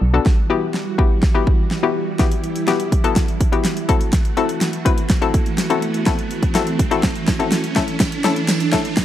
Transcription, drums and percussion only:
0.26 kick, snare
0.74 snare
0.99 kick
1.23 kick, snare
1.47 kick
1.71 snare
2.19 kick, snare, closed hi-hat
2.32 closed hi-hat
2.44 closed hi-hat
2.56 closed hi-hat
2.68 snare, closed hi-hat
2.80 closed hi-hat
2.92 kick, closed hi-hat
3.04 closed hi-hat
3.16 kick, snare, closed hi-hat
3.28 closed hi-hat
3.41 kick, closed hi-hat
3.53 closed hi-hat
3.65 snare, closed hi-hat
3.77 closed hi-hat
3.89 kick, closed hi-hat
4.01 closed hi-hat
4.13 kick, snare, closed hi-hat
4.25 closed hi-hat
4.37 closed hi-hat
4.49 closed hi-hat
4.61 snare, closed hi-hat
4.73 closed hi-hat
4.86 kick, closed hi-hat
4.98 closed hi-hat
5.10 kick, snare, closed hi-hat
5.22 closed hi-hat
5.34 kick, closed hi-hat
5.46 closed hi-hat
5.58 snare, closed hi-hat
5.70 closed hi-hat
5.82 closed hi-hat
5.94 closed hi-hat
6.06 kick, snare, closed hi-hat
6.19 closed hi-hat
6.31 closed hi-hat
6.43 kick, closed hi-hat
6.55 snare, closed hi-hat
6.67 closed hi-hat
6.79 kick, closed hi-hat
6.91 closed hi-hat
7.03 kick, snare, closed hi-hat
7.16 closed hi-hat
7.28 kick, snare, closed hi-hat
7.40 closed hi-hat
7.52 snare, closed hi-hat
7.64 closed hi-hat
7.76 kick, snare, closed hi-hat
7.88 closed hi-hat
8.00 kick, snare, closed hi-hat, tambourine
8.12 closed hi-hat
8.24 snare, closed hi-hat, tambourine
8.36 closed hi-hat
8.48 snare, closed hi-hat, tambourine
8.60 closed hi-hat
8.73 kick, snare, closed hi-hat, tambourine
8.85 closed hi-hat
8.97 kick, snare, closed hi-hat

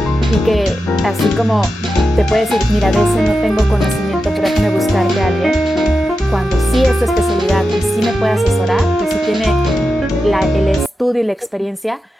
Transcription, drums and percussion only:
0.22 snare
0.33 ride
0.54 kick
0.66 hi-hat pedal, ride
0.98 ride
1.19 snare, ride
1.31 ride
1.63 hi-hat pedal, ride
1.83 snare, ride
1.95 snare, ride
2.17 kick
2.28 ride
2.49 snare
2.61 hi-hat pedal, ride
2.81 ride
2.93 ride
3.26 ride
3.58 hi-hat pedal, ride
3.80 snare
3.91 ride
4.24 ride
4.45 snare
4.56 hi-hat pedal, ride
4.89 hi-hat pedal, ride
5.09 snare, ride
5.53 hi-hat pedal, ride
5.65 snare
5.76 snare
5.86 ride
6.18 ride
6.51 ride
6.73 snare
6.84 hi-hat pedal, ride
7.17 ride
7.28 snare
7.38 snare
7.49 hi-hat pedal, ride
7.69 snare, ride
7.81 ride
8.02 snare, ride
8.46 hi-hat pedal, ride
8.67 ride
8.79 hi-hat pedal, ride
8.99 ride
9.11 ride
9.22 snare
9.33 snare
9.43 hi-hat pedal, ride
9.64 snare, ride
9.77 ride
10.09 ride
10.42 ride
10.74 hi-hat pedal, ride

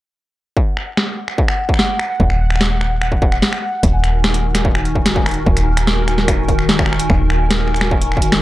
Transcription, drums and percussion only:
0.57 kick
0.77 finger snap
0.97 finger snap, snare
1.28 finger snap
1.38 kick
1.48 finger snap
1.69 kick
1.74 finger snap
1.79 snare
1.99 finger snap
2.20 kick
2.30 finger snap
2.50 finger snap
2.56 finger snap
2.61 finger snap, snare
2.66 finger snap
2.81 finger snap
3.02 finger snap
3.12 kick
3.22 kick
3.32 finger snap
3.42 snare
3.53 finger snap
3.83 kick, closed hi-hat
4.04 finger snap, closed hi-hat
4.24 finger snap, snare
4.34 closed hi-hat
4.55 finger snap, snare, closed hi-hat
4.65 kick
4.75 finger snap
4.85 closed hi-hat
4.95 kick
5.06 finger snap, snare, closed hi-hat
5.16 kick
5.26 finger snap, closed hi-hat
5.29 closed hi-hat
5.31 closed hi-hat
5.34 closed hi-hat
5.46 kick
5.57 finger snap, closed hi-hat
5.77 finger snap, closed hi-hat
5.87 snare
6.08 finger snap, closed hi-hat
6.18 snare
6.28 finger snap, kick, closed hi-hat
6.48 kick, closed hi-hat
6.59 finger snap
6.69 snare
6.79 finger snap, kick
6.86 finger snap
6.93 finger snap
6.99 closed hi-hat
7.10 finger snap, kick
7.30 finger snap
7.51 snare, closed hi-hat
7.61 finger snap
7.68 finger snap
7.74 finger snap, closed hi-hat
7.81 finger snap, snare
7.91 kick
8.02 closed hi-hat
8.12 finger snap
8.17 kick
8.22 closed hi-hat
8.32 finger snap, snare

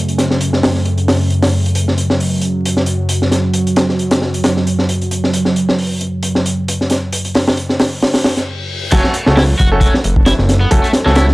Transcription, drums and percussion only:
0.09 closed hi-hat
0.18 snare, closed hi-hat
0.31 snare
0.41 closed hi-hat
0.53 snare
0.63 snare, open hi-hat
0.75 snare
0.85 closed hi-hat
0.98 closed hi-hat
1.08 snare, open hi-hat
1.30 closed hi-hat
1.42 snare, open hi-hat
1.66 closed hi-hat
1.75 closed hi-hat
1.88 snare
1.98 closed hi-hat
2.10 snare
2.20 open hi-hat
2.41 closed hi-hat
2.65 closed hi-hat
2.77 snare
2.86 closed hi-hat
3.09 closed hi-hat
3.22 snare
3.31 snare, closed hi-hat
3.54 closed hi-hat
3.67 closed hi-hat
3.76 snare, closed hi-hat
3.89 snare
3.99 closed hi-hat
4.11 snare, closed hi-hat
4.21 snare
4.34 closed hi-hat
4.44 snare, closed hi-hat
4.56 snare
4.67 closed hi-hat
4.79 snare
4.89 closed hi-hat
5.01 closed hi-hat
5.11 closed hi-hat
5.24 snare
5.33 closed hi-hat
5.45 snare
5.56 closed hi-hat
5.69 snare
5.79 open hi-hat
6.01 closed hi-hat
6.23 closed hi-hat
6.35 snare
6.46 closed hi-hat
6.68 closed hi-hat
6.81 snare
6.90 snare, closed hi-hat
7.12 closed hi-hat
7.25 closed hi-hat
7.35 snare, open hi-hat
7.47 snare, open hi-hat
7.57 closed hi-hat
7.69 snare
7.80 snare, open hi-hat
8.02 snare, open hi-hat
8.14 snare, open hi-hat
8.24 snare, open hi-hat
8.36 snare, closed hi-hat
8.91 kick, closed hi-hat, crash
9.04 snare
9.14 closed hi-hat
9.26 snare
9.37 snare, open hi-hat
9.59 kick, closed hi-hat
9.81 kick, closed hi-hat
9.94 snare
10.04 closed hi-hat
10.16 kick
10.26 snare, closed hi-hat
10.38 snare
10.49 snare, closed hi-hat
10.71 kick, closed hi-hat
10.84 closed hi-hat
10.93 snare, closed hi-hat
11.06 snare
11.16 snare, closed hi-hat
11.28 snare

